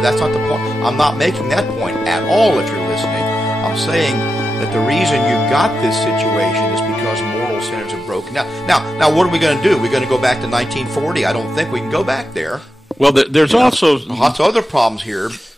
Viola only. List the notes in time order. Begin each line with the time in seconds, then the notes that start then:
Already playing: A4
1.83 E4
2.31 D4
2.78 C#4
3.24 C#4
4.72 D4
5.77 E4
6.93 F4
8.24 C#4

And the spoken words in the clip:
That's not the point. I'm not making that point at all. If you're listening, I'm saying that the reason you got this situation is because moral standards have broken down. Now, now, what are we going to do? We're going to go back to 1940? I don't think we can go back there. Well, there's You know, also lots of other problems here.